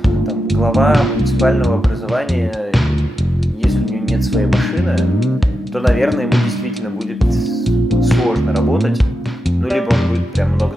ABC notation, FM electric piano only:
X:1
M:4/4
L:1/16
Q:"Swing 16ths" 1/4=67
K:Bb
V:1 name="FM electric piano"
[A,B,DF]3 [A,B,DF]3 [A,B,DF]8- [A,B,DF]2 | [G,B,DE] z2 [G,B,DE] z2 [G,B,DE]4 [G,B,DE]6 | [A,CDF]3 [A,CDF]3 [A,CDF]8- [A,CDF]2 |]